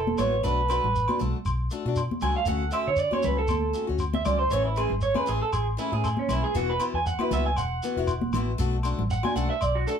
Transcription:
Already playing: E1 A4
0.07 high conga
0.18 A1 E3 B3 E4 F#4 C#5, low conga, low agogo, shekere
0.43 B1 A3 D4 F#4 B4, shekere
0.68 A3 D4 F#4 B4, low agogo, shekere
0.84 A1, low conga
0.95 shekere
1.08 D4 F#4, high conga, low agogo
1.19 B1 A3 D4 F#4, low conga, shekere
1.45 B1, low agogo, shekere
1.70 A3 D4 F#4, shekere
1.85 B2 D4 F#4
1.96 low agogo, shekere
2.11 high conga
2.21 C#2 A3 D4 F#4 G#5, low conga, low agogo, shekere
2.36 F5
2.46 D2 A3 C#4 F#4 F#5, shekere
2.71 A3 C#4 F#4 E5, low agogo, shekere
2.87 D3 C#5
2.96 D5, shekere
3.11 C#4 F#4 C#5, high conga, low agogo
3.23 C#2 A3 C#4 F#4 B4, low conga, shekere
3.38 A4
3.48 D2, high conga, low agogo, shekere
3.73 A3 C#4 F#4, shekere
3.87 D2 C#4 F#4
3.99 low agogo, shekere
4.14 E5, high conga
4.25 C#2 A3 C#4 F#4 D5, low conga, low agogo, shekere
4.39 C5
4.50 A1 E3 A3 C#4 C#5, muted steel-string acoustic guitar stroke, shekere
4.65 E4
4.76 E3 A3 C#4 G#4, low agogo, shekere
4.90 G#1, low conga
5.01 C#5, shekere
5.14 A3 C#4 G#4 B4, high conga, low agogo
5.26 A1 E3 A3 C#4 G#4, shekere
5.42 A4
5.53 A1 G#4, low agogo, shekere
5.77 E3 A3 C#4 E4 G#4, shekere
5.92 A2 A3 C#4 G#4
6.04 G#4, low agogo, shekere
6.17 C#4, high conga
6.29 B1 E3 A3 C#4 E4 G#4, low conga, low agogo, shekere
6.44 G#4
6.55 E1 E3 B3 E4 F#4, shekere
6.69 B4
6.79 E3 B3 E4 F#4, low agogo, shekere
6.94 E2 G#5
7.06 F#5, shekere
7.19 E4 F#4 B4, high conga, low agogo
7.31 C#2 E3 B3 E4 F#4 E5, low conga, shekere
7.46 G#5
7.56 E1 F#5, low agogo, shekere
7.82 E3 B3 E4 F#4, shekere
7.96 E1 B3 E4 F#4
8.07 low agogo, shekere
8.21 high conga
8.33 A1 E3 B3 E4 F#4, low conga, low agogo, shekere
8.58 B1 A3 D4 F#4, shekere
8.83 A3 D4 F#4, low agogo, shekere
8.98 A1, low conga
9.10 F#5, shekere
9.23 D4 F#4 G#5, high conga, low agogo
9.36 B1 A3 D4 F#4 F#5, shekere
9.50 E5
9.61 B1 D5, low agogo, shekere
9.75 F#4
9.87 A3 D4 F#4 A4, shekere

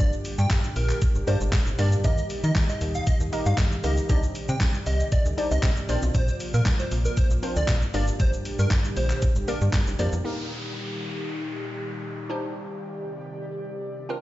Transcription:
Already playing: A#2 D3 G3 A#3 D4 G4 A#4 D5
0.00 G1 D5
0.13 shaker
0.25 open hi-hat, shaker
0.38 G2 G5, shaker
0.50 kick, snare, clap, closed hi-hat, tambourine, shaker
0.64 shaker
0.76 A#1 A#4, open hi-hat, shaker
0.90 clap, shaker
1.02 kick, closed hi-hat, shaker
1.15 G1, shaker
1.27 G2 A#3 D4 G4 A#4 C5 D5, open hi-hat, shaker
1.41 G1, shaker
1.52 kick, snare, clap, closed hi-hat, tambourine, shaker
1.67 G1, shaker
1.78 G2 A#3 D4 G4 A#4 D5, open hi-hat, shaker
1.92 shaker
2.04 D#2 D#3 A#3 D#4 G4 A#4 D#5, kick, closed hi-hat, shaker
2.18 shaker
2.30 open hi-hat, shaker
2.44 D#3 D#5, shaker
2.55 kick, snare, clap, closed hi-hat, tambourine, shaker
2.69 D#5, shaker
2.81 D#2, open hi-hat, shaker
2.95 F5, shaker
3.07 D#5, kick, closed hi-hat, shaker
3.20 D#2, shaker
3.32 A#3 D#4 G4 A#4 D#5, open hi-hat, shaker
3.46 G2 F5, shaker
3.57 D#2, kick, snare, clap, closed hi-hat, tambourine, shaker
3.72 shaker
3.84 C#2 A#3 D#4 G4 A#4 D#5, open hi-hat, shaker
3.97 shaker
4.09 C2 C3 D4 D#4 G4 C5 D5 D#5, kick, closed hi-hat, shaker
4.23 shaker
4.35 open hi-hat, shaker
4.49 C3 G5, shaker
4.60 kick, snare, clap, closed hi-hat, tambourine, shaker
4.74 shaker
4.86 C2 D#5, open hi-hat, shaker
5.00 shaker
5.12 D5, kick, closed hi-hat, shaker
5.26 D2, shaker
5.38 D4 D#4 G4 C5 D5, open hi-hat, shaker
5.51 C2 D#5, shaker
5.62 C3 D#5, kick, snare, clap, closed hi-hat, tambourine, shaker
5.77 shaker
5.89 A#1 F3 A#3 C4 D4 F4 A#4 C5 D5, open hi-hat, shaker
6.03 B1, shaker
6.15 A#1 C5, kick, closed hi-hat, shaker
6.28 shaker
6.40 open hi-hat, shaker
6.54 A#2 A#4, shaker
6.65 kick, snare, clap, closed hi-hat, tambourine, shaker
6.80 C5, shaker
6.91 A#1, open hi-hat, shaker
7.05 A#4, shaker
7.17 C5, kick, closed hi-hat, shaker
7.31 A#1, shaker
7.43 C4 D4 F4 A#4 C5, open hi-hat, shaker
7.56 D2 D5, shaker
7.67 A#1, kick, snare, clap, closed hi-hat, tambourine, shaker
7.82 shaker
7.94 G1 A#2 D3 G3 A#3 D4 G4 A#4 D5, open hi-hat, shaker
8.08 shaker
8.20 G1 C5, kick, closed hi-hat, shaker
8.33 shaker
8.45 open hi-hat, shaker
8.59 G2 A#4, shaker
8.70 kick, snare, clap, closed hi-hat, tambourine, shaker
8.85 shaker
8.97 A#1 C5, open hi-hat, shaker
9.10 clap, shaker
9.22 kick, closed hi-hat, shaker
9.36 G1, shaker
9.48 A#3 D4 G4 A#4 D5, open hi-hat, shaker
9.61 G2, shaker
9.72 kick, snare, clap, closed hi-hat, tambourine, shaker
9.87 G1, shaker
9.99 F2 A#3 D4 G4 A#4 C5 D5, open hi-hat, shaker
10.13 E2, shaker
10.24 A#2 D#3 G3 A#3 D#4 G4 A#4, downlifter
12.30 C3 D#3 D4 D#4 G4 C5 D5
14.09 F3 A#3 C4 D4 F4 A#4

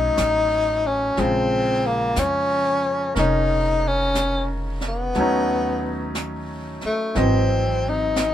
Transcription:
Already playing: B1 F#3 A3 C#4 D#4
0.17 A1, brush sweep, snare, hi-hat pedal
0.86 C#4
1.17 A#1 C#3 F3 G#3 C4, brush sweep, snare
1.86 A#3
2.16 F2 C#4, brush sweep, snare, hi-hat pedal
3.15 F1 C#4 D#4 A#4, brush sweep, snare
3.19 D#4
3.87 C#4
4.15 brush sweep, snare, hi-hat pedal
4.81 snare
4.88 B3
5.14 D#2 F#3 A3 C#4, brush sweep, snare
5.20 D#4
6.15 brush sweep, snare, hi-hat pedal
6.81 muted upright bass stroke, snare
6.86 A3
7.15 G#1 E3 F#3 C4 D#5, brush sweep, snare
7.89 D#4
8.16 brush sweep, snare, hi-hat pedal

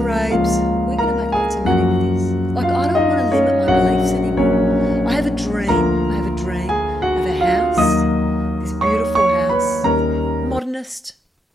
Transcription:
Already playing: C#2 F3 A#3 C#4 A#4 A#5
0.30 C#2 F3 A#3 C#4 F4 F5
0.98 A#4 A#5
1.32 G#4 G#5
1.65 F#2 F3 A#3 C#4 F#4 F#5
2.63 F4 F5
2.95 D#4 D#5
3.32 C#4 C#5
3.67 A#1 F#3 A#3 C#4 F#4 F#5
4.37 A#1 F#3 A#3 C#4 C#5
5.67 D2 F3 A#3 F4 A#4 A#5
6.69 G#4 G#5
7.02 F#4 F#5
7.41 F4 F5
7.76 D#2 F#3 A#3 D#4 D#5 D#6
8.81 C#5 C#6
9.15 C#5 C#6
9.49 B4 B5
9.83 D#2 G3 C#4 D#4 A#4 A#5

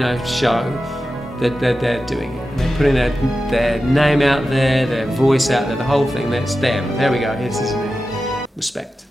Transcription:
Already playing: G#4 G#5
0.06 E1 E2 B2 G#3 E4 B4 E5 G#5
0.18 E4
0.27 B3 G#4
0.47 B2 F#3 G#3 B3 E4 B4 E5 F#5
0.59 G#5
0.67 E1 E3 B3 G#4 E5 B5 C#6
0.81 G#5
0.88 G#3 E4 B4
1.00 D#3 G#4 D#5
1.10 B2 C#3 G#3 B3 E4 G#4 C#5
1.22 B2
1.31 B1 B2 F#3 B3 D#4 B4 D#5 B5
1.43 D#4
1.52 B3 F#4
1.65 B4
1.72 B2 F#3 B3 D#4 B4 D#5
1.85 F#5
1.94 B1 B3 F#4 B4 B5
2.06 F#5
2.14 F#3 D#4 B4 A5
2.28 F#4
2.36 B2 C#3 F#3 B3 C#4 D#4 F#4 B4 C#5
2.48 F#3
2.57 G#1 G#2 D#3 B3 D#4 D#5, concert bass drum, crash
2.78 G#1 D#3
2.99 G#1 D#3 D#4 G#4 D#5
3.19 G#1 G#3 B3 G#4 D#5 G#5
3.40 G#1
3.61 G#1 F#3 F#4 G#4 F#5
3.80 C#2 C#3 F3 G#3 C#4 F4 F5
4.02 C#2 G#3
4.22 C#2 D#3 D#4 G#4 D#5
4.42 C#2 C#3 G#3 C#4 C#5
4.63 C#2 G#4
4.84 C#2 D#3 C#4 D#4 D#5
5.03 A1 A2 E3 A3 E4 E5
5.24 A1 E3
5.43 A1 G#3 G#4 A4 G#5
5.65 A1 A3 A4 C#5 A5
5.86 A1
6.06 A1 D3 C#4 D4 D5
6.26 G1 G2 D3 B3
6.48 G1 D3
6.67 G1 D3 D4 B4 D5
6.87 G1 G3 G4 D5 G5
7.08 G1 B4
7.28 G1 B3
7.47 G#1 G#2 D#3 G#3 B3 G#4 G#5
7.69 G#1 D#3
7.88 G#1 A3 A4 A5
8.09 G#1 D#3 B3 B4 D#5 B5
8.30 G#1

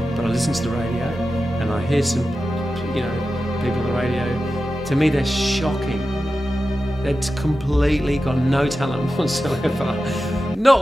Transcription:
Already playing: F1 F2 A#3 F4 C#5
2.39 F1 F2 G#3 G4 C5
5.06 C2 G3 D#5
7.73 F1 F2 G#3 F4 C5, taiko, impact

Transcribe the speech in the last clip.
but I listen to the radio and I hear some, you know, people on the radio. To me, they're shocking. They're completely got no talent whatsoever. Not